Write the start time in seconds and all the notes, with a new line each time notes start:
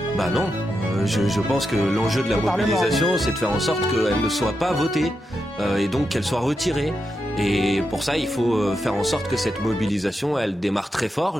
Already playing: E1 E2 G#4 G#6
0.08 E4 E5
0.22 D4 F#4 D5 F#6
0.40 E4 E5
0.51 A1 A2 C#4 E4 C#5 E6
0.68 E4 E5
0.82 C#4 C#5 C#6
0.97 E4 E5
1.12 B3 C#4 C#5 B5
1.28 E4 E5
1.42 C#4 E4 C#5 E6
1.58 E4 E5
1.71 A1 A2 C#4 E4 E5 C#6
2.01 A1 A2 E4 E5
2.31 A1 A2 E4 E5
2.60 A1 A2 E4 A4 E5 A6
2.90 C#2 C#3 E4 G#4 E5 G#6
3.19 C#2 C#3 E4 E5 E6
3.50 F#1 F#2 F#4 A4 F#5 F#6
3.79 F#1 F#2 A4 F#5
4.09 B1 B2 D4 B4 F#5 D6
4.40 B1 B2 E4 B4 F#5 E6
4.70 D2 F#4 B4 F#5 F#6
5.00 D2 B3 B4 F#5 B5
5.31 E1 E2 C#4 A4 A5 C#6
5.63 E1 E2 A4 A5
5.95 E1 F#2 B4 G#5
6.25 E1 E2 B4 G#5
6.56 A1 E4 E5
6.72 G#4 G#5
6.87 C#4 E4 F#4 F#5 A5
7.16 A1 B3 D4 G#4 F#5 G#5
7.48 B3 D4 F#4 F#5
7.77 G#1 E4 E5
7.92 D4 D5
8.07 B3 C#4 E4 C#5 E5
8.36 G#1 B3 B4
8.65 B3 E4 E5
8.96 F#1 D4 A4 F#5 A5
9.11 C#5 C#6
9.24 D4 A4 B4 F#5 B5
9.55 G#1 D4 E4 C#5 E5 C#6
9.71 A4 A5
9.84 D4 E4 B4 E5 B5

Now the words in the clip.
Bah non. Euh, je, je, pense que l'enjeu de la Au mobilisation, c'est de faire en sorte qu'elle ne soit pas votée euh, et donc qu'elle soit retirée. Et pour ça, il faut faire en sorte que cette mobilisation, elle démarre très fort